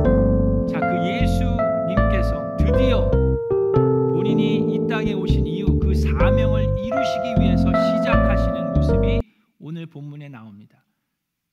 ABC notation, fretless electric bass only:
X:1
M:4/4
L:1/16
Q:"Swing 16ths" 1/4=78
K:Gdor
V:1 name="Fretless electric bass" clef=bass
G,,,3 z3 F,,,2 z2 A,,,2 z D,, G,,,2 | C,, z2 C,4- C, z3 C,, z D,, D,,2 | G,,,3 z3 F,,,2 z2 A,,,2 z D,, G,,,2 |]